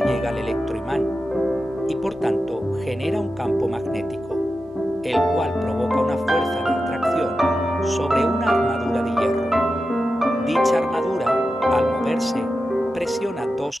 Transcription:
\new Staff \with { instrumentName = "Grand piano" } { \time 12/8 \key c \mixolydian \tempo 4. = 55 << { d''4. c''1 r8 | <a' f'' a''>4 <c'' c'''>8 <g'' c''' g'''>8 <f'' f'''>8 <e'' e'''>8 <d'' bes'' d'''>4 <e'' e'''>8 <f'' d''' f'''>4 <d'' d'''>8 | <e'' c''' e'''>4 <d'' d'''>8 <c'' g'' c'''>4 <e'' e'''>8 <c'' g'' c'''>2~ <c'' g'' c'''>8 r8 | } \\ { c,8 <e' g'>8 <g e' g'>8 <g e' g'>8 <e' g'>8 <g e' g'>8 g,8 <e' g'>8 <g e' g'>8 <g e' g'>8 <e' g'>8 <g e' g'>8 | f,8 a8 c'8 f'8 c'8 f'8 f,8 g8 bes8 g'8 bes8 g'8 | e,8 bes8 c'8 g'8 bes'8 g'8 e,8 bes8 c'8 g'8 bes'8 g'8 | } >> }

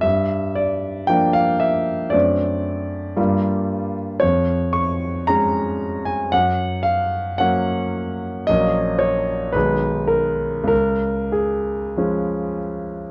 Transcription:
<<
  \new Staff \with { instrumentName = "Grand piano" } { \time 4/4 \key g \dorian \tempo 4 = 113 e''4 d''4 g''8 f''8 e''4 | d''2.~ d''8 r8 | \key fis \major cis''4 cis'''4 ais''4. gis''8 | fis''4 eis''4 fis''2 |
dis''4 cis''4 b'4 ais'4 | ais'4 gis'2 r4 | }
  \new Staff \with { instrumentName = "Grand piano" } { \clef bass \time 4/4 \key g \dorian g,2 <f bes d'>2 | <fis, a c' d'>2 <g, g bes f'>2 | \key fis \major eis,2 <gis cis'>2 | fis,2 <fis ais cis'>2 |
<ais,, fis ais cis'>2 <b,, dis gis dis'>2 | cis,2 <eis gis cis'>2 | }
>>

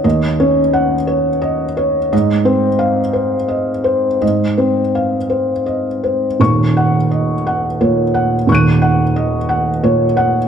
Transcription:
<<
  \new Staff \with { instrumentName = "Felt piano" } { \time 3/4 \key ees \dorian \tempo 4 = 86 << { r2. | r4 f''4 r4 | r2. | des'''4 r2 |
<des''' ges''' ees''''>2. | } \\ { <des'' ees''>8 des''8 ges''8 des''8 ees''8 des''8 | ees''8 c''4 c''8 ees''8 c''8 | ees''8 c''8 f''8 c''8 ees''8 c''8 | r8 ges''8 ees''8 ges''8 des''8 ges''8~ |
ges''8 ges''8 ees''8 ges''8 des''8 ges''8 | } >> }
  \new Staff \with { instrumentName = "Felt piano" } { \clef bass \time 3/4 \key ees \dorian ees,8 des'4 r4. | aes,8 c'4 r4. | aes,8 c'4 r4. | <ees,, ees,>2 bes,4 |
<ees,, ees,>2 bes,4 | }
>>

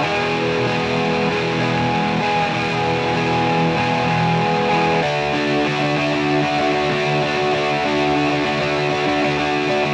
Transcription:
\new Staff \with { instrumentName = "Overdriven electric guitar" } { \time 4/4 \key d \lydian \tempo 4 = 96 <e, b, e gis b gis'>4 <e gis b gis'>4 <e, b, e gis b gis'>8 <e gis b gis'>4 <e gis b gis'>8 | <e, b, e gis b gis'>4 <e gis b gis'>4 <e, b, e gis b gis'>8 <e gis b gis'>4 <e gis b gis'>8 | <d a d' fis'>8 <d a d' fis'>8 <d a d' fis'>16 <a d' fis'>16 <d a d' fis'>16 <a d' fis'>8 <a d' fis'>16 <d a d' fis'>16 <a d' fis'>16 <d a d' fis'>8 <d a d' fis'>16 <a d' fis'>16 | <d a d' fis'>8 <d a d' fis'>8 <d a d' fis'>16 <a d' fis'>16 <d a d' fis'>16 <a d' fis'>8 <a d' fis'>16 <d a d' fis'>16 <a d' fis'>16 <d a d' fis'>8 <d a d' fis'>16 <a d' fis'>16 | }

